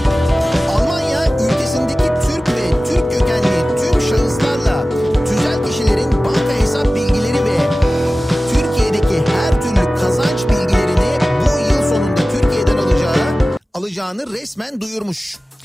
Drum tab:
CC |----------------|----------------|----------------|----------------|
HH |x-x-x-x-x-x-x-x-|x-x-x-x-x-x-x-x-|x-x-x-x-x-x-x-x-|xxx-x-x-x-x-----|
CP |----x-------x---|----x-------x---|----x-------x---|----x-----------|
SD |----o-------o---|----o-------o---|----o----o--o---|----o-------o-oo|
BD |o-o---o---o-----|o-o---o-o-o-----|o-o---o---o-----|o-o---o-o-o-----|

CC |x---------------|----------------|----------------|
HH |--x-x-x-x-x-x-xx|x-x-x-x-x-x-x-x-|x-x-x-x-x-x-x-xx|
CP |----x-------x---|----x-------x---|----x-------x---|
SD |----o----o--o---|----o----o--o---|----o----o--o---|
BD |o-----o-o-o---o-|o-----o-o-o---o-|o-----o-o-o---o-|